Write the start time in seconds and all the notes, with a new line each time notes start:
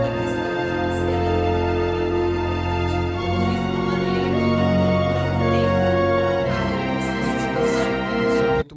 Already playing: A#2 F3 C#4 F4 A#4
0.03 F1 F2 A3 D#4 F4 C5 F5 A5
0.57 C3
1.07 D#4 A4 F5 A5
1.60 F4
2.11 D#4 F4 A4 F5 A5
2.63 F4
3.16 F#1 F#2 A#3 F4 F#4 F5 C#6
3.44 C#4 F#5 A#5
3.74 C#3 A#3 F5 C#6
4.03 C#4 F#5 A#5
4.32 A#3 C#4 D#5 F5 C#6
4.58 C#4 F#5 A#5
4.85 A#3 F4 F5 C#6
5.11 C#4 F#5 A#5
5.37 A#3 F4 A#4 F5 C#6
5.42 C#5
5.64 C#4 F#5 A#5
5.91 A#3 F4 F5 C#6
6.17 C#4 F#5 A#5
6.44 C2 C3 A#3 E4 C5 E5 C6
6.73 C4 G5 A#5
6.99 G3 A#3 C6
7.03 E5
7.27 C4 G5 A#5
7.55 A#3 C4 E4 A#4 E5 C6
7.82 C4 G5 A#5
8.07 A#3 E4 E5 C6
8.35 C4 G5 A#5